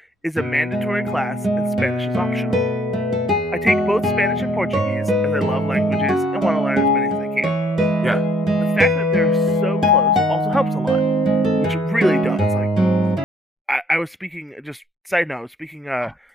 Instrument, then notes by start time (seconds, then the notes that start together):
nylon-string guitar
0.36 B2
0.72 G#3
1.06 G#4
1.44 G#3
1.78 B2
2.14 A3
2.53 A4 B4
2.93 A3
3.12 A4
3.29 E2 G#4
3.67 G#3 F#4
4.03 B2 G#4
4.40 G#3
4.73 G#2 C#5
5.08 G#3 B4
5.41 E3 A4
5.74 G#3
5.92 G#4
6.08 C#3 F#4
6.41 G#3 E4
6.76 C#4 G#4
7.11 G#3
7.44 E3 C#5
7.78 G#3 B4
8.12 G#4
8.47 G#3
8.80 E3 B4
9.13 G#3
9.47 G#4
9.82 G#3 G#5
10.16 D#3 F#5
10.53 G#3
10.87 C4 C5
11.26 G#3
11.45 A4
11.64 E3 G#4
12.01 G#3 C#4 F#4
12.38 G#2 G#4
12.76 F#3 C4
13.17 C#3 E4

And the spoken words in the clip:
is a mandatory class and Spanish is optional. I take both Spanish and Portuguese as I love languages and want to learn as many as I can. Yeah. The fact that they're so close also helps a lot, which it really does. Like, I, I was speaking, just side note, speaking, uh,